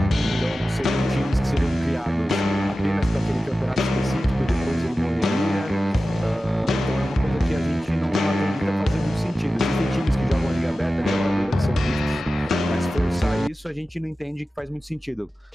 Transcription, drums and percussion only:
0.11 kick loud
0.11 crash loud
0.84 snare loud
0.84 open hi-hat medium
1.33 kick medium
1.56 kick loud
1.56 open hi-hat medium
2.29 snare loud
2.29 open hi-hat soft
3.03 kick loud
3.03 open hi-hat medium
3.76 snare loud
3.76 open hi-hat medium
4.24 kick medium
4.49 kick loud
4.49 open hi-hat medium
5.22 snare loud
5.22 open hi-hat medium
5.94 kick loud
5.94 open hi-hat medium
6.67 snare loud
6.67 open hi-hat medium
7.16 kick medium
7.41 kick medium
7.41 open hi-hat medium
8.13 snare loud
8.13 open hi-hat medium
8.86 kick loud
8.86 open hi-hat medium
9.59 snare loud
9.59 open hi-hat medium
10.07 kick medium
10.31 kick loud
10.31 open hi-hat medium
11.06 snare medium
11.53 mid tom medium
11.64 floor tom medium
11.76 kick loud
11.76 splash medium
11.76 crash medium
12.49 snare loud
12.49 open hi-hat medium
12.98 kick medium
13.22 kick loud
13.22 open hi-hat medium

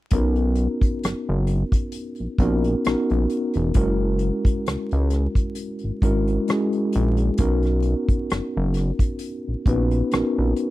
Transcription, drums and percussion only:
0.11 kick medium
0.11 closed hi-hat medium
0.36 closed hi-hat soft
0.55 closed hi-hat medium
0.81 kick medium
0.81 closed hi-hat soft
1.03 cross-stick medium
1.03 closed hi-hat medium
1.47 closed hi-hat soft
1.72 kick medium
1.72 closed hi-hat soft
1.92 closed hi-hat medium
2.15 closed hi-hat soft
2.38 kick medium
2.38 closed hi-hat soft
2.64 closed hi-hat soft
2.85 cross-stick loud
2.85 closed hi-hat medium
3.10 closed hi-hat soft
3.30 closed hi-hat medium
3.54 closed hi-hat soft
3.74 kick medium
3.74 closed hi-hat medium
4.19 closed hi-hat soft
4.45 kick medium
4.45 closed hi-hat soft
4.66 cross-stick medium
4.66 closed hi-hat medium
4.91 closed hi-hat soft
5.10 cross-stick soft
5.10 closed hi-hat soft
5.35 kick medium
5.35 closed hi-hat soft
5.55 closed hi-hat medium
5.79 closed hi-hat soft
6.02 kick medium
6.02 closed hi-hat soft
6.28 closed hi-hat soft
6.48 cross-stick medium
6.48 closed hi-hat medium
6.73 closed hi-hat soft
6.93 closed hi-hat medium
7.17 closed hi-hat soft
7.38 kick medium
7.38 closed hi-hat medium
7.63 cross-stick soft
7.63 closed hi-hat soft
7.82 closed hi-hat soft
8.09 kick medium
8.09 closed hi-hat soft
8.30 cross-stick medium
8.30 closed hi-hat medium
8.74 cross-stick soft
8.74 closed hi-hat medium
8.99 kick medium
8.99 closed hi-hat soft
9.19 closed hi-hat medium
9.66 kick medium
9.66 closed hi-hat soft
9.91 closed hi-hat soft
10.12 cross-stick medium
10.12 closed hi-hat medium
10.56 closed hi-hat medium

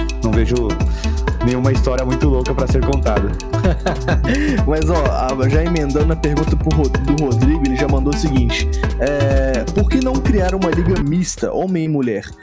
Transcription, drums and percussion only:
0.09 closed hi-hat medium
0.09 claves medium
0.23 shaker medium
0.33 kick loud
0.33 claves medium
0.33 shaker soft
0.57 closed hi-hat loud
0.57 claves soft
0.70 low conga medium
0.70 shaker medium
0.80 kick loud
0.80 claves medium
0.80 shaker soft
1.04 closed hi-hat loud
1.04 claves medium
1.17 shaker medium
1.28 kick loud
1.28 cross-stick loud
1.28 cowbell medium
1.28 claves soft
1.28 shaker soft
1.51 closed hi-hat medium
1.51 claves medium
1.64 shaker medium
1.75 kick loud
1.75 claves medium
1.75 shaker soft
1.98 closed hi-hat medium
1.98 claves soft
2.12 shaker medium
2.22 kick loud
2.22 claves medium
2.22 shaker soft
2.46 closed hi-hat medium
2.46 claves medium
2.59 cowbell medium
2.59 low conga medium
2.59 shaker soft
2.69 kick loud
2.69 claves soft
2.69 shaker soft
2.82 kick medium
2.93 closed hi-hat loud
2.93 claves medium
3.06 shaker medium
3.17 kick loud
3.17 cross-stick loud
3.17 claves medium
3.17 shaker soft
3.30 low conga medium
3.40 closed hi-hat loud
3.40 claves soft
3.53 shaker soft
3.64 kick loud
3.64 cowbell medium
3.64 claves medium
3.64 shaker soft
3.87 closed hi-hat medium
3.87 claves soft
4.01 shaker medium
4.11 kick loud
4.11 claves medium
4.11 shaker soft
4.35 closed hi-hat medium
4.35 claves medium
4.48 low conga medium
4.48 shaker medium
4.58 kick loud
4.58 claves soft
4.58 shaker soft
4.82 closed hi-hat medium
4.82 claves medium
4.95 cowbell medium
4.95 shaker medium
5.05 kick loud
5.05 cross-stick loud
5.05 claves medium
5.05 shaker soft
5.29 closed hi-hat medium
5.29 claves soft
5.42 shaker soft
5.53 kick loud
5.53 claves medium
5.53 shaker soft
5.76 closed hi-hat medium
5.76 claves medium
5.90 shaker medium
6.00 kick loud
6.00 claves soft
6.00 shaker soft
6.24 closed hi-hat medium
6.24 cowbell medium
6.24 claves medium
6.37 low conga medium
6.37 shaker medium
6.47 kick loud
6.47 claves medium
6.47 shaker soft
6.60 kick medium
6.71 closed hi-hat medium
6.71 claves soft
6.84 shaker medium
6.94 kick loud
6.94 cross-stick loud
6.94 claves medium
6.94 shaker soft
7.08 low conga medium
7.18 closed hi-hat medium
7.18 claves medium
7.31 shaker medium
7.42 kick loud
7.42 claves soft
7.42 shaker soft
7.55 cowbell medium
7.65 closed hi-hat medium
7.65 claves medium
7.79 shaker medium
7.89 kick loud
7.89 claves medium
7.89 shaker soft
8.13 closed hi-hat medium
8.13 claves soft
8.26 low conga medium
8.26 shaker medium
8.36 kick loud
8.36 claves medium
8.36 shaker soft
8.60 closed hi-hat medium
8.60 claves medium
8.73 shaker medium
8.83 kick loud
8.83 cross-stick loud
8.83 cowbell medium
8.83 claves soft
8.83 shaker soft
9.07 closed hi-hat medium
9.07 claves medium
9.20 shaker medium
9.31 kick loud
9.31 claves medium
9.31 shaker soft
9.54 closed hi-hat medium
9.54 claves soft
9.67 low conga medium
9.67 shaker medium
9.78 kick loud
9.78 claves medium
9.78 shaker soft
10.01 closed hi-hat medium
10.01 claves medium
10.15 cowbell medium
10.15 low conga medium
10.15 shaker medium
10.25 kick loud
10.25 claves soft
10.25 shaker soft
10.38 kick medium
10.49 closed hi-hat medium
10.49 claves medium
10.62 shaker medium
10.72 kick loud
10.72 cross-stick loud
10.72 claves medium
10.72 shaker soft
10.86 low conga loud
10.96 closed hi-hat medium
10.96 claves soft

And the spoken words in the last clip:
não vejo nenhuma história muito louca para ser contada. Mas, ó, já emendando a pergunta pro, do Rodrigo, ele já mandou o seguinte: é, por que não criar uma liga mista, homem e mulher,